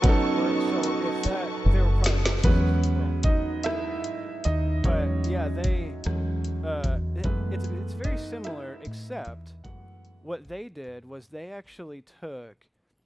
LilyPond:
<<
  \new Staff \with { instrumentName = "String section" } { \time 6/8 \key e \major \tempo 4. = 50 <b' dis'' a'' cis'''>2. | r2. | r2. | r2. |
r2. | }
  \new Staff \with { instrumentName = "Grand piano" } { \time 6/8 \key e \major <fis b cis' dis' a'>2. | <b b'>4 <dis' dis''>8 <e' e''>4 <dis' dis''>8 | cis''4 r2 | b'4 <dis' dis''>8 <e' e''>4. |
<fis' fis''>2~ <fis' fis''>8 r8 | }
  \new Staff \with { instrumentName = "Grand piano" } { \clef bass \time 6/8 \key e \major r2. | <fis gis cis'>8 r2 r8 | <fis gis cis'>4. <fis gis cis'>8 r4 | <e gis a b>8 r2 r8 |
<e gis a b>4. r4 <e gis a b>8 | }
  \new Staff \with { instrumentName = "Fingered electric bass" } { \clef bass \time 6/8 \key e \major b,,4 gis,,8 r8 fis,,4 | e,2 gis,8 dis,8 | e,4. e,4 e,8 | fis,2 a,8 e,8 |
fis,4. fis,4 e,8 | }
  \new DrumStaff \with { instrumentName = "Drums" } \drummode { \time 6/8 <hh bd>4 hh8 hh4 <hh sn>16 sn16 | <hh bd>8 hh8 <hh bd>8 <hh ss>8 hh8 hh8 | <hh bd>8 hh8 <hh bd>8 <hh ss>8 hh8 <hh bd>8 | <hh bd>8 hh8 <hh bd>8 <hh ss>8 hh8 hh8 |
<hh bd>8 hh8 <hh bd>8 <hh ss>8 hh8 <hh bd>8 | }
>>